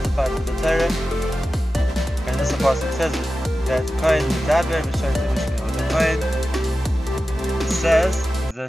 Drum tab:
RD |x---------------x---------------|x---------------x---------------|x---------------x---------------|x---------------x---------------|
HH |x---x-x-x-xxx---x---x-x-x-x-o---|x---x-x-x-xxx---x---x-x-x-x-o---|x---x-x-x-xxx---x---x-x-x-x-o---|x---x-x-x-xxx---x---x-x-x-x-o---|
SD |--------------o-o---------------|----o---------o-o---------o-----|--------------o-o---------------|----o---------o-o---------o-----|
BD |o-----o-------------------o-o---|o-----o-------------------------|o-----o-------------------o-o---|o-----o-------------------------|

RD |x---------------x---------------|
HH |x---x-x-x-xxx---x---x-x-x-x-o---|
SD |--------------o-o---------------|
BD |o-----o-------------------------|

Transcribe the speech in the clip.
to fight for the Torah. And this apostle says that Kohen Medaber v'Shotrim Mishmir. The Kohen says, the